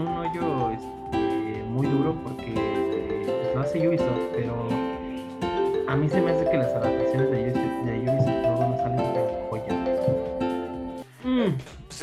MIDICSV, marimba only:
0, 0, Header, 1, 2, 480
1, 0, Start_track
1, 0, Tempo, 356718
1, 79, Time_signature, 4, 2, 24, 8
1, 14834, End_track
2, 0, Start_track
2, 0, Title_t, "Marimba"
2, 0, Program_c, 0, 12
2, 89, Note_on_c, 0, 79, 86
2, 195, Note_off_c, 0, 79, 0
2, 335, Note_on_c, 0, 81, 99
2, 776, Note_off_c, 0, 81, 0
2, 813, Note_on_c, 0, 79, 86
2, 3401, Note_off_c, 0, 79, 0
2, 3696, Note_on_c, 0, 67, 77
2, 3934, Note_on_c, 0, 69, 88
2, 3940, Note_off_c, 0, 67, 0
2, 4041, Note_off_c, 0, 69, 0
2, 4168, Note_on_c, 0, 69, 84
2, 4408, Note_on_c, 0, 72, 83
2, 4417, Note_off_c, 0, 69, 0
2, 4516, Note_off_c, 0, 72, 0
2, 4635, Note_on_c, 0, 72, 89
2, 4747, Note_off_c, 0, 72, 0
2, 4881, Note_on_c, 0, 74, 94
2, 4992, Note_off_c, 0, 74, 0
2, 5116, Note_on_c, 0, 72, 96
2, 5337, Note_off_c, 0, 72, 0
2, 5353, Note_on_c, 0, 72, 79
2, 5595, Note_on_c, 0, 69, 86
2, 5609, Note_off_c, 0, 72, 0
2, 5706, Note_off_c, 0, 69, 0
2, 5837, Note_on_c, 0, 69, 88
2, 7470, Note_off_c, 0, 69, 0
2, 7497, Note_on_c, 0, 67, 87
2, 7727, Note_on_c, 0, 69, 104
2, 7735, Note_off_c, 0, 67, 0
2, 7844, Note_off_c, 0, 69, 0
2, 7979, Note_on_c, 0, 69, 93
2, 8224, Note_on_c, 0, 72, 89
2, 8242, Note_off_c, 0, 69, 0
2, 8338, Note_off_c, 0, 72, 0
2, 8459, Note_on_c, 0, 72, 99
2, 8695, Note_on_c, 0, 76, 107
2, 8722, Note_off_c, 0, 72, 0
2, 8934, Note_off_c, 0, 76, 0
2, 8937, Note_on_c, 0, 74, 92
2, 9052, Note_off_c, 0, 74, 0
2, 9177, Note_on_c, 0, 72, 86
2, 9292, Note_off_c, 0, 72, 0
2, 9419, Note_on_c, 0, 72, 98
2, 9534, Note_off_c, 0, 72, 0
2, 9670, Note_on_c, 0, 67, 99
2, 10824, Note_off_c, 0, 67, 0
2, 10863, Note_on_c, 0, 76, 107
2, 11320, Note_off_c, 0, 76, 0
2, 11355, Note_on_c, 0, 76, 108
2, 11587, Note_on_c, 0, 77, 103
2, 11608, Note_off_c, 0, 76, 0
2, 11812, Note_off_c, 0, 77, 0
2, 11828, Note_on_c, 0, 77, 93
2, 11940, Note_off_c, 0, 77, 0
2, 12077, Note_on_c, 0, 74, 86
2, 12187, Note_off_c, 0, 74, 0
2, 12313, Note_on_c, 0, 72, 102
2, 12765, Note_off_c, 0, 72, 0
2, 13046, Note_on_c, 0, 69, 80
2, 13154, Note_off_c, 0, 69, 0
2, 13268, Note_on_c, 0, 72, 104
2, 13338, Note_off_c, 0, 72, 0
2, 13422, Note_on_c, 0, 74, 77
2, 13504, Note_on_c, 0, 72, 90
2, 13520, Note_off_c, 0, 74, 0
2, 14420, Note_off_c, 0, 72, 0
2, 14834, End_track
0, 0, End_of_file